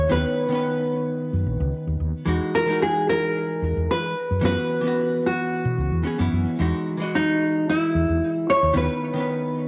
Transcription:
0.09 fretless electric bass D#2, hollow-body jazz guitar D#3 B3 C#4 B4, nylon-string guitar B4
0.49 hollow-body jazz guitar D#3 B3 C#4
0.55 hollow-body jazz guitar B4
1.33 fretless electric bass F#2
1.46 fretless electric bass A#1
1.60 fretless electric bass C#2
1.87 fretless electric bass D#2
2.00 fretless electric bass D#2
2.25 fretless electric bass E2, hollow-body jazz guitar E3 G#3 D#4 F#4
2.55 nylon-string guitar A#4
2.65 hollow-body jazz guitar E3 G#3
2.70 hollow-body jazz guitar D#4 F#4
2.82 nylon-string guitar G#4
3.09 nylon-string guitar A#4
3.62 fretless electric bass E2
3.77 fretless electric bass E2
3.91 nylon-string guitar B4
4.31 fretless electric bass F#2
4.41 fretless electric bass F#2, hollow-body jazz guitar E3 B3 C#4 F#4, nylon-string guitar B4
4.81 hollow-body jazz guitar E3 B3
4.85 hollow-body jazz guitar C#4 F#4
5.26 nylon-string guitar F#4
5.65 fretless electric bass B2
5.78 fretless electric bass C#2
5.92 fretless electric bass E2
6.03 hollow-body jazz guitar E3 B3 C#4 G#4
6.18 fretless electric bass F#2, hollow-body jazz guitar E3 B3 C#4 E4
6.33 fretless electric bass F#2
6.59 fretless electric bass E2, hollow-body jazz guitar E3 G#3 D#4 F#4
6.97 hollow-body jazz guitar E3 G#3
7.02 hollow-body jazz guitar F#4 D#5
7.15 nylon-string guitar D#4
7.70 nylon-string guitar E4
7.95 fretless electric bass E2
8.09 fretless electric bass E2
8.50 nylon-string guitar C#5
8.63 fretless electric bass D#2
8.74 fretless electric bass D#2, hollow-body jazz guitar D#3 B3 C#4 B4, nylon-string guitar B4
9.14 hollow-body jazz guitar D#3 B3
9.18 hollow-body jazz guitar C#4 B4

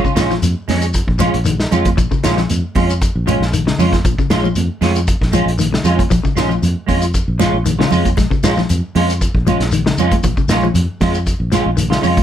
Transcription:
0.04 clean electric guitar C#3 C#4 F4, kick, shekere
0.15 fingered electric bass A#1, clean electric guitar G#3 C#4 F4, snare, closed hi-hat, high conga, shekere
0.30 clean electric guitar F3, snare, shekere
0.42 fingered electric bass F2, closed hi-hat, high conga, low conga, shekere
0.68 fingered electric bass F2, clean electric guitar G#3 C#4, snare, open hi-hat, high conga, low conga, shekere
0.81 closed hi-hat, shekere
0.93 kick, closed hi-hat, shekere
1.07 fingered electric bass A#1, kick
1.19 clean electric guitar F3 G#3 C#4 F4, closed hi-hat, high conga, shekere
1.34 fingered electric bass A#1, closed hi-hat
1.45 clean electric guitar D#3, closed hi-hat, shekere
1.60 snare
1.71 fingered electric bass F2, clean electric guitar G#3 C#4 F4, closed hi-hat, low conga, shekere
1.85 kick, closed hi-hat, high conga, shekere
1.97 fingered electric bass A#1, clean electric guitar F3, kick, closed hi-hat, shekere
2.11 clean electric guitar C#3, kick, shekere
2.23 fingered electric bass A#1, clean electric guitar G#3 C#4 F4, snare, closed hi-hat, high conga, shekere
2.37 clean electric guitar F3, snare, shekere
2.49 fingered electric bass F2, closed hi-hat, high conga, shekere
2.75 fingered electric bass F2, clean electric guitar G#3 C#4 F4, kick, open hi-hat, high conga, low conga, shekere
2.89 closed hi-hat, shekere
3.01 kick, closed hi-hat, shekere
3.15 fingered electric bass A#1
3.26 clean electric guitar F3 G#3 C#4 F4, closed hi-hat, high conga, shekere
3.40 fingered electric bass A#1, snare
3.53 clean electric guitar D#3, closed hi-hat, shekere
3.67 clean electric guitar C#3, snare
3.78 fingered electric bass F2, clean electric guitar G#3 C#4 F4, open hi-hat, low conga, shekere
3.93 kick, snare, closed hi-hat, high conga, shekere
4.05 fingered electric bass A#1, clean electric guitar F3, kick, closed hi-hat, shekere
4.18 clean electric guitar C#3, muted fingered electric bass stroke, kick, shekere
4.30 fingered electric bass A#1, clean electric guitar G#3 C#4 F4, snare, closed hi-hat, high conga, shekere
4.44 clean electric guitar F3, high conga, shekere
4.55 fingered electric bass F2, closed hi-hat, high conga, shekere
4.81 fingered electric bass F2, clean electric guitar G#3 C#4 F4, snare, open hi-hat, high conga, low conga, shekere
4.95 closed hi-hat, shekere
5.07 kick, closed hi-hat, shekere
5.21 fingered electric bass A#1, kick, snare
5.32 clean electric guitar F3 G#3 C#4 F4, closed hi-hat, high conga, shekere
5.46 fingered electric bass A#1, closed hi-hat
5.58 clean electric guitar D#3, closed hi-hat, high conga, shekere
5.73 clean electric guitar C#3, snare
5.84 fingered electric bass F2, clean electric guitar G#3 C#4 F4, closed hi-hat, low conga, shekere
5.99 kick, closed hi-hat, high conga, shekere
6.10 fingered electric bass A#1, clean electric guitar F3, kick, closed hi-hat, low conga, shekere
6.24 clean electric guitar C#3, kick, shekere
6.36 fingered electric bass A#1, clean electric guitar G#3 C#4 F4, snare, closed hi-hat, high conga, shekere
6.49 clean electric guitar F3, high conga, shekere
6.62 fingered electric bass F2, closed hi-hat, high conga, low conga, shekere
6.87 fingered electric bass F2, clean electric guitar G#3 C#4 F4, kick, open hi-hat, high conga, low conga, shekere
7.01 closed hi-hat, shekere
7.14 kick, closed hi-hat, shekere
7.28 fingered electric bass A#1
7.39 clean electric guitar F3 G#3 C#4 F4, snare, closed hi-hat, high conga, shekere
7.53 fingered electric bass A#1
7.66 clean electric guitar D#3, closed hi-hat, high conga, shekere
7.79 clean electric guitar C#3 C#4 F4, snare
7.91 fingered electric bass F2, clean electric guitar G#3 C#4 F4, open hi-hat, low conga, shekere
8.04 kick, closed hi-hat, high conga, shekere
8.17 fingered electric bass A#1, clean electric guitar G#3, kick, snare, closed hi-hat, low conga, shekere
8.30 clean electric guitar C#3, kick, shekere
8.43 fingered electric bass A#1, clean electric guitar G#3 C#4 F4, snare, closed hi-hat, high conga, shekere
8.57 clean electric guitar F3, snare, high conga, shekere
8.69 fingered electric bass F2, closed hi-hat, low conga, shekere
8.95 fingered electric bass F2, clean electric guitar G#3 C#4 F4, open hi-hat, high conga, low conga, shekere
9.09 closed hi-hat, shekere
9.21 kick, closed hi-hat, shekere
9.34 fingered electric bass A#1, kick
9.47 clean electric guitar F3 G#3 C#4 F4, closed hi-hat, high conga, shekere
9.60 fingered electric bass A#1, snare, closed hi-hat
9.71 clean electric guitar D#3, closed hi-hat, shekere
9.86 clean electric guitar C#3, snare
9.97 fingered electric bass F2, clean electric guitar G#3 C#4 F4, closed hi-hat, low conga, shekere
10.11 kick, closed hi-hat, high conga, shekere
10.23 fingered electric bass A#1, clean electric guitar F3, kick, closed hi-hat, low conga, shekere
10.37 clean electric guitar C#3, kick, shekere
10.48 fingered electric bass A#1, clean electric guitar G#3 C#4 F4, snare, closed hi-hat, high conga, shekere
10.62 clean electric guitar F3, high conga, shekere
10.74 fingered electric bass F2, closed hi-hat, low conga, shekere
11.01 fingered electric bass F2, clean electric guitar G#3 C#4 F4, kick, snare, open hi-hat, high conga, low conga, shekere
11.14 closed hi-hat, shekere
11.27 kick, closed hi-hat, shekere
11.40 fingered electric bass A#1
11.52 clean electric guitar F3 G#3 C#4 F4, snare, closed hi-hat, high conga, shekere
11.66 fingered electric bass A#1
11.77 clean electric guitar D#3, closed hi-hat, high conga, shekere
11.90 clean electric guitar C#3 C#4 F4, snare
12.01 fingered electric bass F2, clean electric guitar G#3 C#4 F4, open hi-hat, low conga, shekere
12.17 kick, closed hi-hat, high conga, shekere

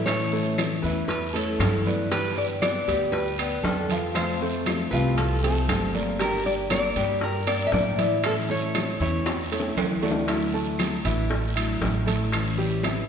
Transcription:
Already playing: upright bass A2
0.06 grand piano E3 E4 E5, steel-string acoustic guitar E3 A3 C#4 E4, nylon-string guitar C#5, high bongo, high conga, high timbale, long guiro, claves
0.33 grand piano A3 A4 C#5, high bongo, high conga
0.58 steel-string acoustic guitar E3 A3 C#4 E4, high bongo, high conga, high timbale, short guiro, claves
0.82 upright bass E2, grand piano E3 E4 E5, steel-string acoustic guitar A3 C#4 E4, nylon-string guitar B4, high bongo, high conga, short guiro
1.08 nylon-string guitar B4, muted steel-string acoustic guitar stroke, high bongo, high conga, high timbale, long guiro
1.34 grand piano A3 A4 C#5, steel-string acoustic guitar A3 C#4 E4, nylon-string guitar A4, high conga, high timbale
1.59 upright bass G2, steel-string acoustic guitar E3 A3 C#4 E4, high bongo, low bongo, high conga, high timbale, short guiro, claves
1.86 grand piano B3 B4 D5, high bongo, high conga, short guiro
2.11 steel-string acoustic guitar D3 G3 B3 G4, grand piano G3 G4 G5, nylon-string guitar B4, high bongo, high timbale, long guiro
2.36 nylon-string guitar D5, high conga
2.62 steel-string acoustic guitar D3 G3 B3 G4, grand piano B3 B4 D5, nylon-string guitar D5, high bongo, high conga, high timbale, short guiro, claves
2.88 upright bass D2, grand piano G3 G4 G5, steel-string acoustic guitar G3 B3 G4, high conga, high timbale, short guiro
3.12 nylon-string guitar B4, muted steel-string acoustic guitar stroke, high bongo, high conga, long guiro
3.39 steel-string acoustic guitar G3 B3 G4, grand piano B3 B4 D5, high conga, high timbale, claves
3.63 upright bass F2, steel-string acoustic guitar D3 G3 B3 G4, grand piano B3 B4 D5, nylon-string guitar A4, high bongo, low bongo, high conga, short guiro
3.89 grand piano F3 F4 F5, high conga, high timbale, short guiro
4.15 steel-string acoustic guitar C3 F3 A3 C4 F4, grand piano F3 F4 F5, nylon-string guitar C5, high bongo, high conga, high timbale, long guiro, claves
4.41 grand piano A3 A4 C5, high bongo, high conga
4.66 steel-string acoustic guitar F3 A3 C4 F4, high bongo, high conga, high timbale, short guiro, claves
4.91 upright bass C2, grand piano F3 F4 F5, steel-string acoustic guitar F3 A3 C4 F4, nylon-string guitar B4, high bongo, high conga, short guiro
5.17 nylon-string guitar A4, muted steel-string acoustic guitar stroke, high bongo, high conga, high timbale, long guiro
5.43 steel-string acoustic guitar F3 A3 C4 F4, grand piano A3 A4 C5, nylon-string guitar A4, high conga, high timbale
5.68 upright bass G1, steel-string acoustic guitar F3 A3 C4 F4, high bongo, low bongo, high conga, high timbale, short guiro, claves
5.94 grand piano A#3 A#4 D5, high bongo, high conga, short guiro
6.19 steel-string acoustic guitar D3 G3 A#3 D4 G4, grand piano G3 G4 G5, nylon-string guitar A#4, high bongo, high conga, high timbale, long guiro
6.45 nylon-string guitar D5, high conga
6.70 steel-string acoustic guitar G3 A#3 D4 G4, grand piano A#3 A#4 D5, nylon-string guitar D5, high bongo, high conga, high timbale, short guiro, claves
6.96 upright bass G2, grand piano G3 G4 G5, steel-string acoustic guitar G3 A#3 D4 G4, high conga, high timbale, short guiro
7.21 nylon-string guitar A#4, muted steel-string acoustic guitar stroke, high bongo, high conga, long guiro
7.47 steel-string acoustic guitar G3 A#3 D4 G4, grand piano A#3 A#4 D5, nylon-string guitar D5, high conga, high timbale, claves
7.67 nylon-string guitar E5
7.72 upright bass A2, steel-string acoustic guitar G3 G4, grand piano A#3 A#4 D5, nylon-string guitar D5, high bongo, low bongo, high conga, short guiro
7.98 grand piano E3 E4 E5, high conga, high timbale, short guiro
8.24 grand piano E3 E4 E5, steel-string acoustic guitar E3 A3 C#4 E4, nylon-string guitar A4, high bongo, high conga, high timbale, long guiro, claves
8.49 grand piano A3 A4 C#5, nylon-string guitar C#5, high bongo
8.75 steel-string acoustic guitar E3 A3 C#4 E4, high bongo, high conga, high timbale, short guiro, claves
9.00 upright bass E2, grand piano E3 E4 E5, steel-string acoustic guitar A3 C#4 E4, nylon-string guitar C#5, high bongo, high conga, short guiro
9.25 muted steel-string acoustic guitar stroke, high bongo, high conga, high timbale, long guiro
9.51 grand piano A3 A4 C#5, steel-string acoustic guitar A3 C#4 E4, high conga, high timbale
9.60 low bongo
9.76 upright bass D2, steel-string acoustic guitar E3 A3 C#4 E4, high conga, high timbale, short guiro, claves
10.02 grand piano A3 A4 D5, low timbale, short guiro
10.11 low bongo
10.27 steel-string acoustic guitar D3 F#3 A3 D4 E4, grand piano E3 E4 E5, high bongo, high conga, high timbale, long guiro
10.54 grand piano A3 A4 A5, high conga
10.79 steel-string acoustic guitar F#3 A3 D4 E4, high bongo, high conga, high timbale, short guiro, claves
11.04 upright bass A1, grand piano E3 E4 E5, steel-string acoustic guitar F#3 A3 D4 E4, high conga, high timbale, short guiro
11.30 grand piano A3 A4 A5, muted steel-string acoustic guitar stroke, high bongo, high conga, long guiro
11.55 steel-string acoustic guitar F#3 A3 D4 E4, grand piano E4 E5 E6, high conga, high timbale, claves
11.81 upright bass A1, steel-string acoustic guitar F#3 A3 D4 E4, high bongo, low bongo, high conga, short guiro
12.06 grand piano A3 A4 A5, high conga, high timbale, short guiro
12.32 steel-string acoustic guitar E3 G3 C#4 E4, high bongo, high conga, high timbale, long guiro, claves
12.58 grand piano G3 G4 G5, high bongo, high conga
12.83 grand piano E3 E4 E5, steel-string acoustic guitar E3 G3 C#4 E4, high bongo, high conga, high timbale, short guiro, claves

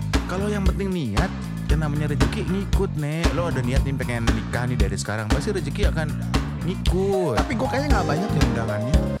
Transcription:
0.01 closed hi-hat
0.14 slap bass A#1, kick, snare, clap
0.28 closed hi-hat
0.40 slap bass D#2, closed hi-hat
0.54 closed hi-hat
0.66 slap bass C#2, kick, closed hi-hat
0.92 closed hi-hat
1.05 closed hi-hat
1.18 slap bass C2, kick, snare, clap
1.44 slap bass A1, closed hi-hat
1.57 closed hi-hat
1.69 slap bass A#1, kick, closed hi-hat
1.82 closed hi-hat
1.95 slap bass A#1, closed hi-hat
2.08 closed hi-hat
2.21 slap bass D2, kick, snare, clap
2.35 closed hi-hat
2.47 slap bass A#1, closed hi-hat
2.60 closed hi-hat
2.73 slap bass F#1, kick, closed hi-hat
2.98 closed hi-hat
3.12 closed hi-hat
3.24 kick, snare, clap
3.38 slap bass F1
3.51 slap bass F#1, closed hi-hat
3.64 slap bass G1, closed hi-hat
3.76 slap bass G#1, kick, closed hi-hat
4.02 slap bass G#1, closed hi-hat
4.15 closed hi-hat
4.28 slap bass A#1, kick, snare, clap
4.54 slap bass D#2, closed hi-hat
4.67 closed hi-hat
4.79 slap bass C#2, kick, closed hi-hat
5.05 closed hi-hat
5.18 closed hi-hat
5.31 slap bass C2, kick, snare, clap
5.44 closed hi-hat
5.57 slap bass A1, closed hi-hat
5.70 closed hi-hat
5.83 slap bass A#1, kick, closed hi-hat
6.09 slap bass A#1, closed hi-hat
6.22 closed hi-hat
6.34 slap bass D2, kick, snare, clap
6.48 closed hi-hat
6.61 slap bass A#1, closed hi-hat
6.74 closed hi-hat
6.86 slap bass F#1, kick, closed hi-hat
7.00 closed hi-hat
7.12 kalimba D#5, closed hi-hat
7.25 closed hi-hat
7.38 kalimba F5, kick, snare, clap
7.51 slap bass F1
7.64 slap bass F#1, kalimba G#5, closed hi-hat
7.78 slap bass G1, closed hi-hat
7.90 slap bass G#1, tine electric piano G#3 C4 D#4 G4 A#4, analog synth pad G#3 G4 C5, kalimba G5, kick, crash
8.03 analog polysynth G3 D#4 C5, closed hi-hat
8.16 kalimba F5, closed hi-hat
8.29 slap bass G#1, analog polysynth D#3 C4 G#4, closed hi-hat
8.42 slap bass D#2, analog polysynth G3 D#4 A#4, kalimba C5, kick, snare, clap
8.55 closed hi-hat
8.68 kalimba D#5, closed hi-hat
8.81 closed hi-hat
8.93 slap bass C#2, analog synth pad C#3 D#4 F4, analog polysynth F3 D#4 G#4, tine electric piano G#3 C#4 D#4 F4 C5, kalimba C#5, kick, closed hi-hat
9.06 closed hi-hat

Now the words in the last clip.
kalau yang penting niat, yang namanya rezeki ngikut nih. Lo ada Hmm. niat nih pengen nikah nih dari sekarang, pasti rezeki akan Ngikut. Tapi gue kayaknya nggak banyak deh undangannya.